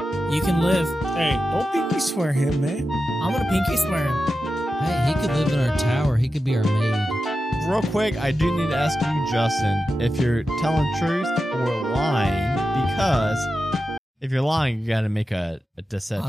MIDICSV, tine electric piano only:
0, 0, Header, 1, 2, 480
1, 0, Start_track
1, 0, Key_signature, -2, "minor"
1, 0, Tempo, 591133
1, 1067, Time_signature, 4, 2, 24, 8
1, 11351, End_track
2, 0, Start_track
2, 0, Title_t, "Tine electric piano"
2, 0, Program_c, 0, 4
2, 0, Note_on_c, 0, 58, 86
2, 0, Note_on_c, 0, 62, 70
2, 0, Note_on_c, 0, 65, 81
2, 0, Note_on_c, 0, 69, 90
2, 234, Note_off_c, 0, 58, 0
2, 238, Note_off_c, 0, 62, 0
2, 240, Note_off_c, 0, 65, 0
2, 242, Note_off_c, 0, 69, 0
2, 343, Note_on_c, 0, 58, 81
2, 345, Note_on_c, 0, 62, 75
2, 354, Note_on_c, 0, 65, 70
2, 356, Note_on_c, 0, 67, 81
2, 740, Note_off_c, 0, 58, 0
2, 741, Note_off_c, 0, 62, 0
2, 745, Note_off_c, 0, 65, 0
2, 746, Note_off_c, 0, 67, 0
2, 818, Note_on_c, 0, 58, 80
2, 824, Note_on_c, 0, 62, 65
2, 828, Note_on_c, 0, 65, 67
2, 835, Note_on_c, 0, 69, 82
2, 1313, Note_off_c, 0, 58, 0
2, 1315, Note_off_c, 0, 62, 0
2, 1318, Note_off_c, 0, 65, 0
2, 1321, Note_off_c, 0, 69, 0
2, 1426, Note_on_c, 0, 58, 87
2, 1431, Note_on_c, 0, 62, 86
2, 1435, Note_on_c, 0, 65, 79
2, 1441, Note_on_c, 0, 69, 112
2, 1818, Note_off_c, 0, 58, 0
2, 1820, Note_off_c, 0, 62, 0
2, 1822, Note_off_c, 0, 65, 0
2, 1825, Note_off_c, 0, 69, 0
2, 1908, Note_on_c, 0, 58, 89
2, 1912, Note_on_c, 0, 62, 75
2, 1917, Note_on_c, 0, 65, 80
2, 1922, Note_on_c, 0, 69, 93
2, 2400, Note_off_c, 0, 58, 0
2, 2402, Note_off_c, 0, 62, 0
2, 2404, Note_off_c, 0, 65, 0
2, 2407, Note_off_c, 0, 69, 0
2, 2503, Note_on_c, 0, 58, 64
2, 2506, Note_on_c, 0, 62, 59
2, 2512, Note_on_c, 0, 65, 63
2, 2515, Note_on_c, 0, 69, 70
2, 2901, Note_off_c, 0, 58, 0
2, 2902, Note_off_c, 0, 62, 0
2, 2905, Note_off_c, 0, 65, 0
2, 2907, Note_off_c, 0, 69, 0
2, 2982, Note_on_c, 0, 58, 65
2, 2989, Note_on_c, 0, 62, 63
2, 2994, Note_on_c, 0, 65, 58
2, 2995, Note_on_c, 0, 67, 71
2, 3475, Note_off_c, 0, 58, 0
2, 3479, Note_off_c, 0, 62, 0
2, 3481, Note_off_c, 0, 65, 0
2, 3482, Note_off_c, 0, 67, 0
2, 3588, Note_on_c, 0, 58, 72
2, 3592, Note_on_c, 0, 62, 65
2, 3600, Note_on_c, 0, 65, 63
2, 3603, Note_on_c, 0, 69, 73
2, 4080, Note_off_c, 0, 58, 0
2, 4082, Note_off_c, 0, 62, 0
2, 4086, Note_off_c, 0, 65, 0
2, 4087, Note_off_c, 0, 69, 0
2, 4180, Note_on_c, 0, 58, 77
2, 4185, Note_on_c, 0, 62, 64
2, 4192, Note_on_c, 0, 65, 63
2, 4195, Note_on_c, 0, 67, 86
2, 4580, Note_off_c, 0, 58, 0
2, 4582, Note_off_c, 0, 62, 0
2, 4586, Note_off_c, 0, 65, 0
2, 4587, Note_off_c, 0, 67, 0
2, 4664, Note_on_c, 0, 58, 72
2, 4670, Note_on_c, 0, 62, 70
2, 4673, Note_on_c, 0, 65, 67
2, 4679, Note_on_c, 0, 67, 90
2, 4907, Note_off_c, 0, 58, 0
2, 4910, Note_off_c, 0, 62, 0
2, 4911, Note_off_c, 0, 65, 0
2, 4914, Note_off_c, 0, 67, 0
2, 5262, Note_on_c, 0, 60, 77
2, 5271, Note_on_c, 0, 63, 73
2, 5274, Note_on_c, 0, 66, 72
2, 5279, Note_on_c, 0, 69, 88
2, 5656, Note_off_c, 0, 60, 0
2, 5661, Note_off_c, 0, 63, 0
2, 5662, Note_off_c, 0, 66, 0
2, 5664, Note_off_c, 0, 69, 0
2, 5745, Note_on_c, 0, 60, 77
2, 5751, Note_on_c, 0, 63, 69
2, 5754, Note_on_c, 0, 66, 68
2, 5762, Note_on_c, 0, 69, 86
2, 6238, Note_off_c, 0, 60, 0
2, 6241, Note_off_c, 0, 63, 0
2, 6242, Note_off_c, 0, 66, 0
2, 6246, Note_off_c, 0, 69, 0
2, 6343, Note_on_c, 0, 60, 69
2, 6350, Note_on_c, 0, 63, 62
2, 6356, Note_on_c, 0, 66, 64
2, 6360, Note_on_c, 0, 72, 75
2, 6740, Note_off_c, 0, 60, 0
2, 6744, Note_off_c, 0, 63, 0
2, 6747, Note_off_c, 0, 66, 0
2, 6749, Note_off_c, 0, 72, 0
2, 6829, Note_on_c, 0, 58, 66
2, 6831, Note_on_c, 0, 62, 59
2, 6836, Note_on_c, 0, 65, 65
2, 6841, Note_on_c, 0, 69, 81
2, 7318, Note_off_c, 0, 58, 0
2, 7319, Note_off_c, 0, 62, 0
2, 7321, Note_off_c, 0, 65, 0
2, 7324, Note_off_c, 0, 69, 0
2, 7426, Note_on_c, 0, 58, 69
2, 7433, Note_on_c, 0, 62, 74
2, 7439, Note_on_c, 0, 65, 68
2, 7444, Note_on_c, 0, 69, 86
2, 7918, Note_off_c, 0, 58, 0
2, 7921, Note_off_c, 0, 62, 0
2, 7924, Note_off_c, 0, 65, 0
2, 7927, Note_off_c, 0, 69, 0
2, 8023, Note_on_c, 0, 58, 80
2, 8028, Note_on_c, 0, 62, 80
2, 8035, Note_on_c, 0, 65, 80
2, 8039, Note_on_c, 0, 69, 92
2, 8420, Note_off_c, 0, 58, 0
2, 8422, Note_off_c, 0, 62, 0
2, 8426, Note_off_c, 0, 65, 0
2, 8428, Note_off_c, 0, 69, 0
2, 8501, Note_on_c, 0, 58, 81
2, 8504, Note_on_c, 0, 62, 74
2, 8511, Note_on_c, 0, 65, 70
2, 8517, Note_on_c, 0, 69, 87
2, 8993, Note_off_c, 0, 58, 0
2, 8995, Note_off_c, 0, 62, 0
2, 8998, Note_off_c, 0, 65, 0
2, 9001, Note_off_c, 0, 69, 0
2, 9103, Note_on_c, 0, 58, 83
2, 9106, Note_on_c, 0, 62, 72
2, 9112, Note_on_c, 0, 65, 77
2, 9118, Note_on_c, 0, 72, 92
2, 9495, Note_off_c, 0, 58, 0
2, 9496, Note_off_c, 0, 62, 0
2, 9499, Note_off_c, 0, 65, 0
2, 9503, Note_off_c, 0, 72, 0
2, 9584, Note_on_c, 0, 58, 82
2, 9588, Note_on_c, 0, 62, 75
2, 9593, Note_on_c, 0, 65, 64
2, 9599, Note_on_c, 0, 67, 95
2, 10076, Note_off_c, 0, 58, 0
2, 10078, Note_off_c, 0, 62, 0
2, 10080, Note_off_c, 0, 65, 0
2, 10083, Note_off_c, 0, 67, 0
2, 10177, Note_on_c, 0, 58, 69
2, 10180, Note_on_c, 0, 62, 63
2, 10186, Note_on_c, 0, 65, 63
2, 10191, Note_on_c, 0, 69, 83
2, 10576, Note_off_c, 0, 58, 0
2, 10577, Note_off_c, 0, 62, 0
2, 10580, Note_off_c, 0, 65, 0
2, 10583, Note_off_c, 0, 69, 0
2, 10659, Note_on_c, 0, 58, 57
2, 10664, Note_on_c, 0, 62, 63
2, 10670, Note_on_c, 0, 65, 55
2, 10673, Note_on_c, 0, 69, 66
2, 11152, Note_off_c, 0, 58, 0
2, 11154, Note_off_c, 0, 62, 0
2, 11157, Note_off_c, 0, 65, 0
2, 11159, Note_off_c, 0, 69, 0
2, 11265, Note_on_c, 0, 58, 64
2, 11267, Note_on_c, 0, 62, 55
2, 11272, Note_on_c, 0, 65, 60
2, 11278, Note_on_c, 0, 70, 81
2, 11351, Note_off_c, 0, 58, 0
2, 11351, Note_off_c, 0, 62, 0
2, 11351, Note_off_c, 0, 65, 0
2, 11351, Note_off_c, 0, 70, 0
2, 11351, End_track
0, 0, End_of_file